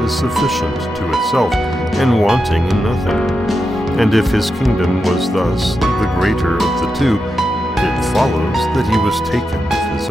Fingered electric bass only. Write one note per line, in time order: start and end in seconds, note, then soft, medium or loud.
0.00 1.50 D#2 medium
1.54 1.90 D#2 medium
1.93 2.29 F#2 medium
2.32 2.68 E1 medium
2.70 4.66 F#1 medium
4.66 5.40 C#2 medium
5.44 5.80 A#1 medium
5.83 7.73 B1 medium
7.77 8.14 B1 medium
8.17 8.53 D#2 medium
8.55 8.92 D#2 medium
8.95 10.09 E2 medium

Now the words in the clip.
is sufficient to itself, and wanting in nothing. And if his kingdom was thus the greater of the two, it follows that he was taken of his